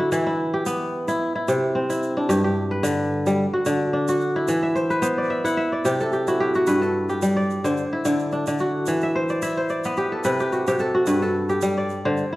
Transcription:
Already playing: D3 D4 F#4
0.00 E4
0.12 E3 E4, shaker
0.26 E4
0.53 G4
0.66 B3, shaker
1.08 E4, shaker
1.36 E4
1.48 C3, shaker
1.75 C4
1.90 E4, shaker
2.03 shaker
2.17 D4
2.29 G2 G4, shaker
2.44 G4
2.71 B4
2.83 D3, shaker
3.26 G3, shaker
3.54 F#4
3.66 D3, shaker
3.93 D4
4.08 F#4, shaker
4.20 shaker
4.36 E4
4.48 E3, shaker
4.62 E5
4.75 C5, shaker
4.90 B4, shaker
5.02 B3 C5, shaker
5.18 D5
5.30 E5
5.45 E4 F#5, shaker
5.57 E5
5.72 D5
5.85 C3 G4, shaker
6.00 A4, shaker
6.12 G4, shaker
6.27 E4 F#4, shaker
6.40 G4
6.54 F#4, shaker
6.67 G2 B4, shaker
6.82 A4, shaker
7.09 G4, shaker
7.22 G3, shaker
7.37 D5
7.50 shaker
7.64 D3 C5, shaker
7.77 shaker
7.93 E4
8.05 D3, shaker
8.19 shaker
8.31 D4, shaker
8.46 D3, shaker
8.58 F#4, shaker
8.86 E3, shaker
9.01 E5, shaker
9.15 C5
9.28 D5, shaker
9.42 E4 E5, shaker
9.57 C5
9.69 D5, shaker
9.84 B3 B4, shaker
9.97 G4, shaker
10.12 A4
10.24 C3 B4, shaker
10.39 G4, shaker
10.52 F#4, shaker
10.67 C3 G4, shaker
10.79 A4, shaker
10.95 F#4
11.06 G2 B4, shaker
11.22 A4, shaker
11.49 G4, shaker
11.61 G3, shaker
11.77 D5
11.89 shaker
12.05 D3 C5
12.17 shaker
12.32 E4

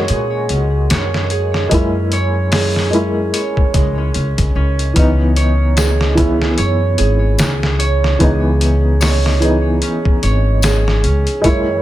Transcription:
Already playing: G#3 A#3 C#4 E4 F#4 C#5
0.08 A#2 G#4, closed hi-hat
0.49 C#2 C#4, closed hi-hat
0.90 F#2 C#5, snare, closed hi-hat
1.14 snare
1.30 G#4, closed hi-hat
1.54 snare
1.69 F#2 G#3 A#3 C#4, kick, closed hi-hat
1.74 E4
2.12 C#5, closed hi-hat
2.52 G#4, snare, open hi-hat
2.76 snare
2.90 G#3 A#3 C#4, closed hi-hat
2.94 E4
3.34 C#5, closed hi-hat
3.57 kick
3.74 C#2 G#3, kick, closed hi-hat
3.98 C#4
4.14 C#2 C#4, closed hi-hat
4.38 C#2, kick, closed hi-hat
4.55 C#2 C#4
4.79 closed hi-hat
4.94 C#2 E3 B3 C#4, kick, closed hi-hat
4.98 D#4
5.36 C#5, closed hi-hat
5.77 G#4, snare, closed hi-hat, tambourine
6.01 snare
6.15 E3 B3 C#4 E4, kick, closed hi-hat
6.42 snare
6.58 F#2 C#5, closed hi-hat
6.98 G#1 G#4, closed hi-hat
7.38 C#2 C#4, snare, closed hi-hat, tambourine
7.63 snare
7.79 C#5, closed hi-hat
8.04 snare
8.19 C#2 E3 B3 G#4, kick, closed hi-hat
8.23 D#4
8.61 C#4, closed hi-hat
9.01 C#5, snare, open hi-hat, tambourine
9.26 snare
9.40 E3 B3 G#4, closed hi-hat
9.44 D#4
9.82 C#4, closed hi-hat
10.05 kick
10.23 G#1 C#5, closed hi-hat
10.62 G#4, snare, closed hi-hat, tambourine
10.88 snare
11.04 C#2 C#4, closed hi-hat
11.27 closed hi-hat
11.41 F#2 G#3 A#3 E4 C#5, kick, closed hi-hat, riser

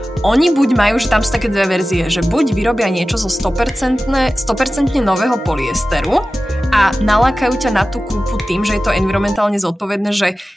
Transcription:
Already playing: F1 D#4 F4 A4
0.03 shaker
0.17 A4, kick, shaker
0.46 C5, closed hi-hat, shaker
0.62 shaker
0.76 F5, kick, shaker
1.05 F1 C5 D#5, closed hi-hat, shaker
1.21 shaker
1.34 D#1, finger snap, kick, shaker
1.64 closed hi-hat, shaker
1.79 A4, shaker
1.93 F4, kick, shaker
2.09 D#4
2.22 A1 D#5, closed hi-hat, shaker
2.38 A4, shaker
2.52 F4 A#4 F5, kick, shaker
2.81 C5, closed hi-hat, shaker
2.97 shaker
3.11 kick, shaker
3.26 F4
3.40 D#1, closed hi-hat, shaker
3.55 C5, shaker
3.69 finger snap, kick, shaker
3.99 D#1 C5, closed hi-hat, shaker
4.14 shaker
4.28 kick, shaker
4.58 C5, closed hi-hat, shaker
4.73 shaker
4.81 F5
4.87 A#4 D#5, kick, shaker
5.16 C5, closed hi-hat, shaker
5.32 shaker
5.46 C6, kick, shaker
5.75 D#1 D#5, closed hi-hat, shaker
5.91 shaker
6.04 A#5, finger snap, kick, shaker
6.34 F#1 C5 C#5, closed hi-hat, shaker
6.49 C#2 C5, shaker
6.63 C4, kick, shaker
6.79 C5
6.92 F1 A#4, closed hi-hat, shaker
7.08 F4, shaker
7.22 F4 A4 A5, kick, shaker
7.51 C5, closed hi-hat, shaker
7.67 shaker
7.81 F5, kick, shaker
7.97 F4
8.10 F1 C6, closed hi-hat, shaker
8.26 C5, shaker
8.40 A4, finger snap, kick, shaker
8.69 F1 C5, closed hi-hat, shaker
8.85 shaker
8.98 kick, shaker
9.13 udu
9.28 C5 A5, closed hi-hat, shaker

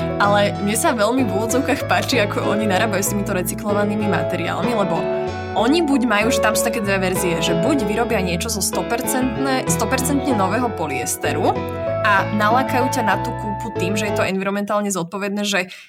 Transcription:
Already playing: E1 E3 B3 E4 F#4 E5
0.09 C#5
0.23 G#1 E3 B3 E4 F#4 B4 F#5
0.55 F#1 A4
0.87 B4
1.17 G#1 B3 E4 F#4 A4 E5
1.49 F#1 E3 B3 E4 F#4 B4
1.81 G#1 C#5 D5
2.12 A1 A3 C#4 E4 G#4 C#5
2.43 A3 C#4 E4 G#4
2.61 G#1 E5
2.75 A1 A3 C#4 E4 G#4 C#5
3.06 B1 B4
3.69 A1 C#4 E4 G#4 A4
4.00 G#1 A3 C#4 E4 G#4 E5
4.32 A1
4.63 D2 D3 F#3 A3 F#4 A4 B4 E5
4.95 D3 F#3 A3 F#4 A4
5.13 C#5
5.26 F#2 F#3 A3 F#4 A4 B4 F#5
5.58 D2 A4
5.92 B4
6.21 E2 A3 F#4 A4 C#5
6.53 D2 F#3 A3 F#4 A4 B4
6.84 B1 C#5 D5
7.15 C#2 C#3 A3 C#4 E4 G#4 B4 E5
7.47 C#3 A3 C#4 E4 G#4
7.64 B1 C#5
7.78 C#2 A3 C#4 E4 G#4 A4
8.10 E2 A4
8.73 D2 C#4 E4 G#4 B4
9.03 A3 C#4 E4 G#4 A4, muted fingered electric bass stroke
9.22 C#2 G#4
9.35 C#3 C#4 E4 F#4 G#4
9.53 E4
9.67 E1 E3 F#3 B3 E4 F#4 B4
9.98 E3 F#3 B3 E4 F#4
10.16 C#5
10.29 G#1 F#3 B3 E4 F#4 B4 G#5
10.61 F#1 A4 F#5
11.23 G#1 B3 E4 F#4 A4
11.55 F#1 F#3 B3 E4 F#4 B4 E5
11.87 G#1 C#5
12.18 A1 A3 C#4 E4 C#5 A5
12.50 A3 C#4 E4
12.67 G#1 E5
12.80 A1 A3 C#4 E4 C#5
13.13 B1 C#4 E4 B4
13.75 A1 C#4 E4 A4
14.05 G#1 A3 C#4 E4 G#4 E5

